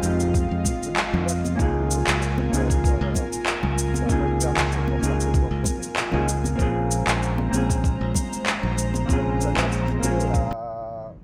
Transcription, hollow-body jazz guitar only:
0.00 1.54 G#3 medium
0.00 1.55 C4 medium
0.00 1.56 D#4 medium
0.04 1.56 F4 medium
0.04 1.57 G4 medium
1.56 2.48 A#3 medium
1.56 2.48 C#4 medium
1.56 2.49 D#4 medium
1.60 2.50 F4 medium
1.60 2.51 G#4 loud
2.50 4.04 A#3 medium
2.50 4.05 C#4 medium
2.50 4.06 D#4 medium
2.54 4.06 F4 medium
2.54 4.07 G#4 medium
4.06 4.98 A#3 medium
4.06 4.98 C#4 medium
4.06 4.99 D#4 medium
4.10 5.00 F4 medium
4.10 5.01 G#4 loud
4.99 6.08 A#3 medium
4.99 6.09 C#4 medium
4.99 6.10 D#4 medium
5.04 6.11 F4 medium
5.04 6.11 G#4 medium
6.11 6.27 A#3 medium
6.11 6.28 C#4 medium
6.11 6.28 D#4 medium
6.11 6.28 F4 medium
6.11 6.29 G#4 medium
6.56 7.48 A#3 medium
6.56 7.48 C4 medium
6.56 7.49 C#4 medium
6.60 7.50 F4 medium
6.60 7.51 G#4 loud
7.50 9.04 A#3 medium
7.50 9.05 C4 medium
7.50 9.06 C#4 medium
7.54 9.06 F4 medium
7.54 9.07 G#4 medium
9.06 9.98 A#3 medium
9.06 9.98 C4 medium
9.06 9.99 C#4 medium
9.10 10.00 F4 medium
9.10 10.01 G#4 loud
9.99 10.53 A#3 medium
9.99 10.53 C4 medium
9.99 10.53 C#4 medium
10.04 10.53 F4 medium
10.04 10.53 G#4 medium

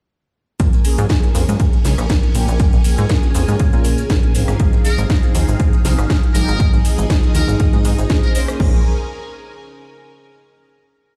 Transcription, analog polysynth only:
0.84 1.06 F3 medium
0.84 1.06 A#3 medium
0.84 1.06 C#4 medium
0.84 1.07 G#4 medium
1.09 1.32 F3 medium
1.09 1.32 A#3 medium
1.09 1.32 C#4 medium
1.09 1.32 G#4 loud
1.34 1.45 F3 loud
1.34 1.45 A#3 medium
1.34 1.45 C#4 medium
1.34 1.45 G#4 loud
1.48 1.61 F3 loud
1.48 1.61 A#3 medium
1.48 1.61 C#4 medium
1.48 1.61 G#4 loud
1.84 1.99 F3 medium
1.84 1.99 A#3 medium
1.84 1.99 C#4 medium
1.84 2.00 G#4 medium
2.34 2.49 F3 medium
2.34 2.49 A#3 medium
2.34 2.49 C#4 medium
2.34 2.50 G4 loud
2.84 3.06 F3 medium
2.84 3.06 A#3 medium
2.84 3.06 C#4 medium
2.84 3.07 G#4 medium
3.09 3.31 F3 medium
3.09 3.31 A#3 medium
3.09 3.31 C#4 medium
3.09 3.31 G#4 medium
3.34 3.46 F3 loud
3.34 3.46 A#3 medium
3.34 3.46 C#4 medium
3.34 3.46 G#4 loud
3.47 4.32 F3 medium
3.47 4.32 A#3 medium
3.47 4.32 C#4 medium
3.47 4.32 G#4 medium
4.34 4.57 F3 medium
4.34 4.57 C4 medium
4.34 4.57 D#4 medium
4.34 4.57 G#4 medium
4.84 5.06 F3 medium
4.84 5.06 C4 medium
4.84 5.06 D#4 medium
4.84 5.07 G#4 medium
5.09 5.32 F3 medium
5.09 5.32 C4 medium
5.09 5.32 D#4 medium
5.09 5.32 G#4 loud
5.35 5.45 F3 loud
5.35 5.45 C4 medium
5.35 5.45 D#4 medium
5.35 5.45 G#4 loud
5.48 5.61 F3 medium
5.48 5.61 C4 medium
5.48 5.61 D#4 medium
5.48 5.61 G#4 loud
5.84 5.99 F3 medium
5.84 5.99 C4 medium
5.84 5.99 D#4 medium
5.84 6.00 G#4 medium
6.35 6.49 F3 medium
6.35 6.49 C4 medium
6.35 6.50 D#4 medium
6.35 6.50 G4 loud
6.85 7.06 F3 medium
6.85 7.07 C4 medium
6.85 7.07 D#4 medium
6.85 7.07 G#4 medium
7.10 7.31 F3 medium
7.10 7.31 C4 medium
7.10 7.32 D#4 medium
7.10 7.32 G#4 medium
7.35 7.46 F3 loud
7.35 7.46 C4 medium
7.35 7.47 D#4 medium
7.35 7.47 G#4 loud
7.48 8.07 F3 medium
7.48 8.07 C4 medium
7.48 8.08 D#4 medium
7.48 8.08 G#4 medium
8.10 8.21 F3 medium
8.10 8.21 C4 medium
8.10 8.22 D#4 medium
8.10 8.22 G#4 loud
8.23 8.33 F3 medium
8.23 8.33 C4 medium
8.23 8.33 D#4 medium
8.23 8.33 C5 medium
8.35 8.58 F3 loud
8.35 8.58 A#3 medium
8.35 8.59 C#4 medium
8.35 8.82 C5 loud
8.59 8.78 F3 medium
8.59 8.79 A#3 medium
8.59 8.79 C#4 medium
8.59 8.79 G#4 loud

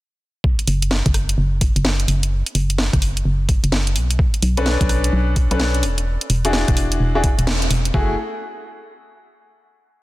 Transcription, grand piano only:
4.57 5.48 C#4 medium
4.57 5.48 D4 medium
4.57 5.48 A4 medium
4.57 5.48 B4 loud
5.51 5.82 C#4 medium
5.51 5.82 D4 medium
5.51 5.82 A4 medium
5.51 5.82 B4 medium
6.45 7.12 D4 medium
6.45 7.12 E4 medium
6.45 7.12 F#4 medium
6.45 7.12 G#4 medium
7.15 7.25 D4 medium
7.15 7.25 E4 medium
7.15 7.25 F#4 medium
7.15 7.25 G#4 medium
7.94 8.13 A3 medium
7.94 8.13 E4 medium
7.94 8.13 F#4 medium
7.94 8.13 G#4 medium

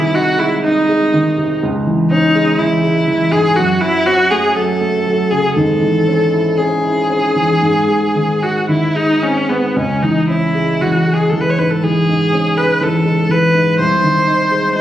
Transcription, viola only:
0.00 0.16 E4 loud
0.15 0.40 F#4 loud
0.39 0.63 E4 medium
0.64 1.60 D#4 medium
2.11 2.60 D#4 loud
2.59 3.33 E4 medium
3.31 3.57 G#4 loud
3.56 3.82 F#4 medium
3.80 4.08 E4 loud
4.06 4.32 F#4 loud
4.30 4.57 G#4 medium
4.55 5.32 A4 medium
5.31 5.54 G#4 medium
5.55 6.59 A4 medium
6.57 8.44 G#4 medium
8.43 8.69 F#4 medium
8.70 8.97 E4 medium
8.96 9.24 D#4 medium
9.23 9.50 C#4 medium
9.49 9.78 B3 medium
9.76 10.04 C#4 medium
10.02 10.28 D#4 medium
10.29 10.83 E4 medium
10.81 11.15 F#4 medium
11.13 11.31 G#4 medium
11.29 11.42 A4 medium
11.41 11.51 B4 medium
11.50 11.60 C#5 medium
11.59 11.72 B4 medium
11.70 11.85 A4 medium
11.84 12.58 G#4 medium
12.57 12.84 B4 medium
12.82 13.32 A4 medium
13.31 13.79 B4 medium
13.79 14.73 C5 medium
14.75 14.80 C5 medium

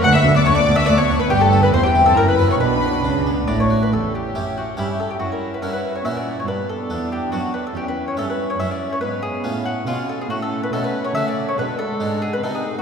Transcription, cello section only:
0.04 0.12 D2 medium
0.25 0.33 D2 medium
0.46 0.54 D2 loud
0.67 0.75 D2 medium
0.88 0.96 D2 loud
1.09 1.17 D2 medium
1.30 1.71 G2 medium
1.73 2.17 E2 medium
2.17 2.60 F#2 medium
2.60 3.03 B2 medium
3.05 3.48 C#3 medium
3.48 3.91 A2 medium
3.93 4.32 E2 medium
4.35 4.75 F#2 soft
4.78 5.17 G2 medium
5.21 5.60 F#2 medium
5.63 6.02 G2 soft
6.06 6.45 A#2 medium
6.48 6.87 G2 medium
6.90 7.29 E2 medium
7.32 7.72 F#2 medium
7.74 8.14 E2 medium
8.17 8.56 G2 medium
8.59 8.99 F#2 medium
9.02 9.41 G#2 medium
9.45 9.84 A2 medium
9.87 10.27 B2 medium
10.29 10.69 A2 medium
10.73 11.12 B2 medium
11.15 11.55 C#3 medium
11.57 11.98 B2 medium
12.01 12.41 G#2 medium
12.44 12.82 C3 medium

